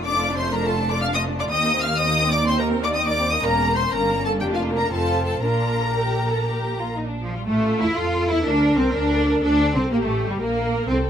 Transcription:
Already playing: double bass section F1, cello section F2
0.04 violin section D4 D6, viola section D5
0.16 violin section A3 F4
0.29 violin section D4
0.37 violin section A3 F4 C6, viola section C5
0.52 violin section D4 A#5, viola section A#4
0.65 violin section A3 F4 A5, viola section A4
0.78 violin section D4
0.89 violin section A3 F4 D6, viola section D5
1.02 violin section D4 F6, viola section F5
1.14 violin section A3 F4 D#6, viola section D#5
1.27 violin section D4
1.39 violin section A3 F4 D6, viola section D5
1.49 cello section D#2, double bass section D#2, violin section C4 D#6, viola section D#5
1.63 violin section A#3 D#4
1.74 violin section C4
1.82 viola section F5, violin section F6
1.86 violin section A#3 D#4
1.97 violin section C4 D#6, viola section D#5
2.10 violin section A#3 D#4
2.21 violin section C4
2.30 violin section A#3 D6, viola section D5
2.34 violin section D#4
2.46 violin section C4 C6, viola section C5
2.59 violin section A#3 D#4 A#5, viola section A#4
2.69 violin section C4
2.82 violin section A#3 D#4 D6, viola section D5
2.94 violin section C4 D#6, viola section D#5
3.06 violin section A#3 D#4 D6, viola section D5
3.19 violin section C4
3.31 violin section A#3 D#4 D#6, viola section D#5
3.42 double bass section E1, cello section E2, violin section A#3 C#4 A#5, viola section A#4
3.75 viola section C5, violin section C6
3.91 double bass section G1, cello section G2, violin section A#3 C#4 A#5, viola section A#4
4.25 viola section A4, violin section A5
4.40 double bass section F1, cello section F2, violin section A#3 D4 G5, viola section G4
4.53 viola section F4, violin section F5
4.74 viola section A#4, violin section A#5
4.91 double bass section F1, cello section F2, violin section C4 F4 A5, viola section A4
5.24 viola section A4, violin section A5
5.42 double bass section A#1, cello section A#2, violin section D4 F4 A#5, viola section A#4
5.94 violin section G4
6.29 violin section A4
6.45 violin section G4
6.79 violin section F4
6.96 violin section D#4
7.07 violin section D4
7.22 cello section F3
7.34 cello section G3, violin section F4
7.46 double bass section A1, violin section A3, cello section A3, viola section F4
7.78 double bass section E2, violin section E4, cello section E4
7.95 double bass section F2, violin section F4, cello section F4, viola section A4
8.27 double bass section E2, violin section E4, cello section E4
8.31 violin section E4
8.43 double bass section D2, violin section D4, cello section D4, viola section A#4
8.76 double bass section C2, violin section C4, cello section C4
8.93 double bass section D2, cello section D4, violin section D4
9.41 double bass section D2, violin section D4, cello section D4, viola section A4
9.74 double bass section C2, violin section C4, cello section C4
9.90 double bass section A#1, violin section A#3, cello section A#3, viola section G4
10.01 double bass section A1, violin section A3, cello section A3
10.06 violin section A3
10.27 double bass section G1, violin section G3, cello section G3
10.31 violin section G3
10.39 double bass section A#1, cello section A#3, violin section A#3, viola section A#4
10.87 double bass section C2, cello section C4, violin section C4, viola section A4

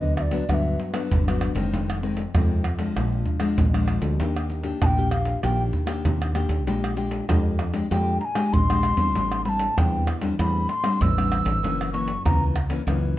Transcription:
Already playing: fretless electric bass D2, nylon-string guitar D3 F#3 B3, flute D#5
0.04 pandeiro, shaker
0.17 flute E5, pandeiro, tamborim, shaker
0.22 flute D5
0.31 nylon-string guitar F#3 B3 D4, pandeiro, shaker
0.49 fretless electric bass D2, nylon-string guitar G2 F#3 B3 D4, flute F#5, pandeiro, tamborim, shaker, surdo
0.54 flute E5
0.66 pandeiro, shaker
0.80 pandeiro
0.93 nylon-string guitar F#3 B3 D4, pandeiro, tamborim, shaker
1.11 fretless electric bass G1, nylon-string guitar D3, pandeiro, shaker, surdo
1.28 nylon-string guitar F#3 B3 D4, pandeiro, tamborim, shaker
1.41 pandeiro, tamborim, shaker
1.55 fretless electric bass F#1, nylon-string guitar D#3 G#3 C4, pandeiro, shaker
1.72 fretless electric bass F1, nylon-string guitar F2, pandeiro, shaker, surdo
1.90 pandeiro, tamborim, shaker
2.03 nylon-string guitar D#3 G#3 C4, pandeiro
2.17 pandeiro, shaker
2.34 fretless electric bass F2, nylon-string guitar C3 D#3 G#3 C4, pandeiro, tamborim, shaker, surdo
2.51 pandeiro, shaker
2.64 pandeiro, tamborim, shaker
2.78 nylon-string guitar F3 G#3 D4, pandeiro, shaker
2.96 fretless electric bass A#1, nylon-string guitar A#2, pandeiro, tamborim, shaker, surdo
3.13 pandeiro, shaker
3.26 pandeiro, surdo
3.40 nylon-string guitar F3 G#3 D4, pandeiro, tamborim, shaker
3.58 fretless electric bass A#1, nylon-string guitar F2, pandeiro, shaker, surdo
3.74 nylon-string guitar F3 G#3 D4, pandeiro, tamborim, shaker
3.88 pandeiro, tamborim, shaker
4.02 fretless electric bass D2, pandeiro, shaker
4.20 fretless electric bass D#2, nylon-string guitar D#3 A#3 D4 G4, pandeiro, shaker, surdo
4.36 pandeiro, tamborim, shaker
4.50 pandeiro, shaker
4.63 nylon-string guitar A#3 D4 G4, pandeiro, shaker
4.82 fretless electric bass A#1, nylon-string guitar A#2, flute A5, pandeiro, tamborim, shaker, surdo
4.86 flute G5
4.97 nylon-string guitar A#3 D4 G4, pandeiro, shaker
5.11 flute F5, pandeiro, tamborim
5.25 pandeiro, shaker
5.43 fretless electric bass A#1, nylon-string guitar D#3 A#3 D4 G4, flute G5, pandeiro, tamborim, shaker, surdo
5.59 pandeiro, shaker
5.73 pandeiro, shaker, surdo
5.86 nylon-string guitar A#3 D4 G4, pandeiro, tamborim, shaker
6.05 fretless electric bass D#2, nylon-string guitar A#2, pandeiro, shaker, surdo
6.22 pandeiro, tamborim, shaker
6.35 nylon-string guitar A#3 D4 G4, pandeiro, tamborim
6.49 fretless electric bass D#2, pandeiro, shaker
6.67 fretless electric bass A#1, nylon-string guitar A#2 G#3 D4 G4, pandeiro, shaker, surdo
6.84 pandeiro, tamborim, shaker
6.96 nylon-string guitar G#3 D4 G4, pandeiro, shaker
7.11 pandeiro, shaker
7.29 nylon-string guitar F2 G#3 D4 G4, fretless electric bass F2, pandeiro, tamborim, shaker, surdo
7.46 pandeiro, shaker
7.59 pandeiro, tamborim
7.73 nylon-string guitar G#3 D4 G4, pandeiro, shaker
7.90 fretless electric bass F2, nylon-string guitar A#2 G#3 D4 G4, flute G5, pandeiro, tamborim, shaker, surdo
8.08 pandeiro, shaker
8.21 flute A#5, pandeiro
8.25 flute G#5
8.35 nylon-string guitar G#3 D4 G4, pandeiro, tamborim, shaker
8.53 fretless electric bass A#1, nylon-string guitar F2, flute C6, pandeiro, shaker, surdo
8.69 nylon-string guitar G#3 D4 G4, pandeiro, tamborim, shaker
8.83 pandeiro, tamborim, shaker
8.96 fretless electric bass E2, nylon-string guitar G3 C4 D4, pandeiro, shaker
9.15 fretless electric bass A1, nylon-string guitar A2, pandeiro, shaker, surdo
9.32 pandeiro, tamborim, shaker
9.45 nylon-string guitar G3 C4 D4, flute B5, pandeiro
9.49 flute A5
9.59 pandeiro, shaker
9.77 fretless electric bass E2, nylon-string guitar E3 G3 C4 D4, flute G5, pandeiro, tamborim, shaker, surdo
9.94 pandeiro, shaker
10.07 pandeiro, tamborim
10.21 nylon-string guitar G3 C4 D4, pandeiro, shaker
10.39 fretless electric bass E2, nylon-string guitar A2 G3 C4 D4, flute B5, pandeiro, tamborim, shaker, surdo
10.56 pandeiro, shaker
10.69 flute C6, pandeiro, shaker
10.83 nylon-string guitar G3 C4 D4, pandeiro, tamborim, shaker
11.01 fretless electric bass A1, nylon-string guitar E3, flute E6, pandeiro, shaker, surdo
11.17 nylon-string guitar G3 C4 D4, pandeiro, tamborim, shaker
11.32 pandeiro, tamborim, shaker
11.45 fretless electric bass A1, pandeiro, shaker
11.63 fretless electric bass F#1, nylon-string guitar F#2 E3 A#3 C#4, pandeiro, shaker, surdo
11.81 pandeiro, tamborim, shaker
11.93 nylon-string guitar E3 A#3 C#4, flute C#6, pandeiro, shaker
12.08 pandeiro, shaker
12.25 fretless electric bass C#2, nylon-string guitar C#3 E3 A#3 C#4, flute A#5, pandeiro, tamborim, shaker, surdo
12.42 pandeiro, shaker
12.56 pandeiro, tamborim, shaker
12.69 nylon-string guitar E3 A#3 C#4, pandeiro, shaker
12.87 fretless electric bass C#2, nylon-string guitar F#2 E3 A#3 C#4, pandeiro, tamborim, shaker, surdo
13.04 pandeiro, shaker

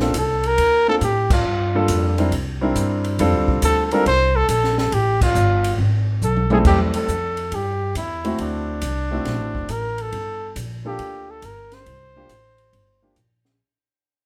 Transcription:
Already playing: upright bass A#1
0.00 grand piano A#3 C4 D4 F4 A4, snare
0.14 upright bass C2, trumpet A4, kick, hi-hat pedal, ride
0.43 trumpet A#4, ride
0.58 upright bass D2, kick, ride
0.88 grand piano A#3 C4 D4 F4 A4, trumpet A4
1.01 upright bass A2, trumpet G4, kick, hi-hat pedal, ride
1.30 trumpet F4, kick, crash
1.45 upright bass G2
1.75 grand piano G3 A#3 D4 F4 A4
1.88 upright bass F2, kick, hi-hat pedal, ride
2.18 grand piano G3 C4 D4 E4 A#4, ride
2.32 upright bass C2, kick, ride
2.61 grand piano G3 C4 D4 E4 A#4
2.75 upright bass G2, kick, hi-hat pedal, ride
3.04 ride
3.19 upright bass F2, grand piano G3 C4 D4 F4 A4, kick, ride
3.34 upright bass D2
3.48 upright bass C2, kick
3.62 upright bass D2, trumpet A4, kick, hi-hat pedal, ride
3.85 trumpet A4
3.91 grand piano G3 C4 D4 F4 A4, trumpet A#4, ride
4.06 upright bass C2, trumpet C5, kick, ride
4.36 trumpet A4
4.49 upright bass A#1, trumpet A4, kick, hi-hat pedal, ride
4.64 snare
4.78 trumpet A4, snare
4.92 upright bass A1, trumpet G4, kick, ride
5.21 trumpet F4, kick, crash
5.35 upright bass G1, hi-hat pedal
5.64 ride
5.78 upright bass G#1, kick
6.22 upright bass B1, trumpet A4, hi-hat pedal, mid tom
6.36 mid tom
6.50 grand piano G3 A3 C4 E4 A4, trumpet G#4, mid tom
6.65 upright bass E2, trumpet G4, kick, crash
6.94 trumpet A4, ride
7.08 upright bass F2, kick, hi-hat pedal
7.37 ride
7.52 upright bass G2, trumpet G4, kick, ride
7.95 upright bass E2, trumpet E4, kick, hi-hat pedal, ride
8.25 grand piano A3 C4 E4 F#4, ride
8.38 upright bass D2, trumpet D4, kick, ride
8.82 upright bass C2, kick, hi-hat pedal, ride
9.11 grand piano A3 C4 E4 F#4
9.25 upright bass A#1, kick, snare, ride
9.39 upright bass A1
9.54 upright bass F#1, kick
9.69 upright bass A1, trumpet A#4, kick, hi-hat pedal, ride
9.98 trumpet A4, ride
10.12 upright bass G1, kick, ride
10.56 upright bass A#1, kick, hi-hat pedal, ride
10.85 grand piano A#3 D4 F4 A4, trumpet G4
10.99 upright bass D2, kick, ride
11.30 trumpet A4
11.42 upright bass G1, trumpet A#4, kick, hi-hat pedal, ride
11.72 trumpet C5, snare, ride
11.86 upright bass C2, kick, ride
12.16 grand piano A#3 D4 F4 G4
12.29 upright bass A1, kick, hi-hat pedal, ride
12.58 ride
12.73 upright bass G1, kick, ride
13.02 grand piano A#3 D4 F4 G4
13.16 upright bass A#1, kick, hi-hat pedal, ride
13.45 snare

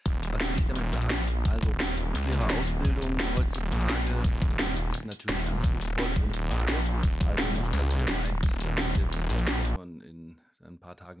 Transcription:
0.06 detuned saw bass D#1, kick, closed hi-hat
0.23 closed hi-hat
0.41 snare, closed hi-hat
0.49 closed hi-hat
0.58 kick, closed hi-hat
0.75 closed hi-hat
0.93 detuned saw bass A#1, closed hi-hat
1.02 closed hi-hat
1.10 snare, closed hi-hat
1.19 closed hi-hat
1.28 closed hi-hat
1.45 detuned saw bass D#1, kick, closed hi-hat
1.63 detuned saw bass D#1, kick, closed hi-hat
1.80 snare, closed hi-hat
1.89 closed hi-hat
1.97 detuned saw bass D#1, closed hi-hat
2.15 detuned saw bass C#2, closed hi-hat
2.32 closed hi-hat
2.41 closed hi-hat
2.50 detuned saw bass D#1, snare, closed hi-hat
2.59 closed hi-hat
2.67 closed hi-hat
2.85 detuned saw bass D#1, kick, closed hi-hat
3.02 closed hi-hat
3.20 snare, closed hi-hat
3.28 closed hi-hat
3.37 kick, closed hi-hat
3.55 closed hi-hat
3.72 detuned saw bass A#1, closed hi-hat
3.81 closed hi-hat
3.89 snare, closed hi-hat
3.98 closed hi-hat
4.07 closed hi-hat
4.24 detuned saw bass D#1, kick, closed hi-hat
4.42 detuned saw bass D#1, kick, closed hi-hat
4.50 closed hi-hat
4.59 snare, closed hi-hat
4.68 closed hi-hat
4.77 detuned saw bass D#1, closed hi-hat
4.94 closed hi-hat
5.11 closed hi-hat
5.20 closed hi-hat
5.29 detuned saw bass D#1, snare, closed hi-hat
5.38 closed hi-hat
5.46 closed hi-hat
5.64 detuned saw bass D#1, kick, closed hi-hat
5.81 closed hi-hat
5.99 snare, closed hi-hat
6.07 closed hi-hat
6.16 kick, closed hi-hat
6.34 closed hi-hat
6.51 detuned saw bass A#1, closed hi-hat
6.60 closed hi-hat
6.68 snare, closed hi-hat
6.77 closed hi-hat
6.86 closed hi-hat
7.03 detuned saw bass D#1, kick, closed hi-hat
7.21 detuned saw bass D#1, kick, closed hi-hat
7.38 snare, closed hi-hat
7.47 closed hi-hat
7.56 detuned saw bass D#1, closed hi-hat
7.73 detuned saw bass C#2, closed hi-hat
7.91 closed hi-hat
7.99 closed hi-hat
8.08 detuned saw bass D#1, snare, closed hi-hat
8.17 closed hi-hat
8.25 closed hi-hat
8.43 detuned saw bass D#1, kick, closed hi-hat
8.60 closed hi-hat
8.78 snare, closed hi-hat
8.86 closed hi-hat
8.95 kick, closed hi-hat
9.13 closed hi-hat
9.30 detuned saw bass A#1, closed hi-hat
9.39 closed hi-hat
9.47 snare, closed hi-hat
9.56 closed hi-hat
9.65 closed hi-hat

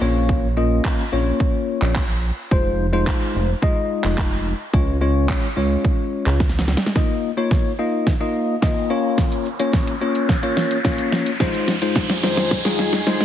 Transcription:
0.01 analog synth bass A#1, tine electric piano A#3 C#4 F4 C#5
0.29 kick
0.57 tine electric piano A#3 C#4 F4 D#5
0.85 kick, clap
1.12 analog synth bass A#1, tine electric piano A#3 C#4 F4 C#5
1.40 kick
1.82 analog synth bass A#1, clap
1.96 kick, clap
2.51 analog synth bass F1, tine electric piano G#3 D#4 F4 C5, kick
2.93 tine electric piano G#3 D#4 F4 C5
3.07 kick, clap
3.35 analog synth bass F1
3.62 tine electric piano G#3 D#4 F4 D#5, kick
4.04 analog synth bass F1, clap
4.18 kick, clap
4.73 analog synth bass C#2, tine electric piano G#3 C#4 F4 C#5, kick
5.01 tine electric piano G#3 C#4 F4 C#5
5.29 kick, clap
5.57 analog synth bass C#2, tine electric piano G#3 C#4 F4 C#5
5.85 kick
6.26 analog synth bass C#2, clap
6.40 kick, snare
6.49 snare
6.59 snare
6.68 snare
6.77 snare
6.86 snare
6.95 tine electric piano A#3 D#4 F4 D#5, kick, snare, riser
7.37 tine electric piano A#3 D#4 F4 C#5
7.51 kick, snare
7.79 tine electric piano A#3 D#4 F4 D#5
8.07 kick, snare
8.20 tine electric piano A#3 D#4 F4 D#5
8.62 tine electric piano A#3 D#4 F4 D#5, kick, snare
8.90 tine electric piano A#3 C#4 F4 C#5
9.18 kick, snare, shaker
9.32 closed hi-hat, shaker
9.46 shaker
9.59 tine electric piano A#3 C#4 F4 C#5, closed hi-hat, shaker
9.73 kick, snare, shaker
9.87 closed hi-hat, shaker
10.01 tine electric piano A#3 C#4 F4 C#5, shaker
10.15 closed hi-hat, shaker
10.29 kick, snare, shaker
10.43 tine electric piano A#3 C#4 F4 C#5, closed hi-hat, shaker
10.57 snare, shaker
10.71 closed hi-hat, shaker
10.84 tine electric piano A#3 C#4 F4 C#5, kick, snare, shaker
10.98 closed hi-hat, shaker
11.12 snare, shaker
11.26 closed hi-hat, shaker
11.40 ambient pad F2 D#3 G#4, tine electric piano G#3 D#4 F4 C5, kick, snare, shaker
11.54 closed hi-hat, shaker
11.68 snare, open hi-hat, shaker
11.82 tine electric piano G#3 D#4 F4 C5, closed hi-hat, shaker
11.96 kick, snare, shaker
12.10 snare, closed hi-hat, shaker
12.23 tine electric piano G#3 D#4 F4 C5, snare, open hi-hat, shaker
12.37 snare, closed hi-hat, shaker
12.51 kick, snare, shaker
12.65 tine electric piano G#3 D#4 F4 G#4, snare, closed hi-hat, shaker
12.79 snare, open hi-hat, shaker
12.93 snare, closed hi-hat, shaker
13.07 tine electric piano G#3 D#4 F4 C5, snare, shaker
13.20 snare, closed hi-hat, shaker

